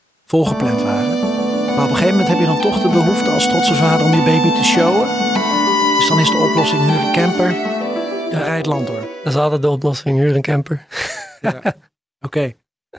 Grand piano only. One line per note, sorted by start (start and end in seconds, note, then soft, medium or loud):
0.46 0.61 A3 medium
0.61 0.70 B3 medium
0.77 0.91 D4 medium
0.92 1.01 B3 medium
1.23 1.37 A3 medium
1.38 1.53 B3 medium
1.53 1.68 D4 medium
1.68 1.83 B3 medium
1.99 2.14 A3 medium
2.14 2.23 B3 medium
2.30 2.44 D4 medium
2.45 2.60 B3 medium
2.76 2.90 A3 medium
2.91 3.06 A3 medium
3.06 3.15 B3 medium
3.22 3.36 D4 medium
3.37 3.46 B3 medium
3.68 3.82 A3 medium
3.83 3.98 B3 medium
3.98 4.13 D4 medium
4.14 4.28 B3 medium
4.44 4.59 A3 medium
4.59 4.68 B3 medium
4.74 4.89 D4 medium
4.90 5.04 B3 medium
5.20 5.34 A3 medium
5.35 5.50 A3 medium
5.51 5.60 D4 medium
5.66 5.81 G4 medium
5.81 5.90 D4 medium
6.12 6.27 A3 medium
6.27 6.42 D4 medium
6.43 6.57 G4 medium
6.58 6.73 D4 medium
6.88 7.03 A3 medium
7.04 7.13 D4 medium
7.19 7.34 G4 medium
7.34 7.49 D4 medium
7.65 7.80 A3 medium
7.80 7.95 B3 medium
7.96 8.05 E4 medium
8.11 8.26 G4 medium
8.27 8.35 E4 medium
8.57 8.72 B3 medium
8.73 8.87 E4 medium
8.88 9.03 G4 medium
9.03 9.18 E4 medium
9.34 9.48 B3 medium
9.49 9.58 E4 medium
9.64 9.79 G4 medium
9.80 9.94 E4 medium
10.10 10.25 B3 medium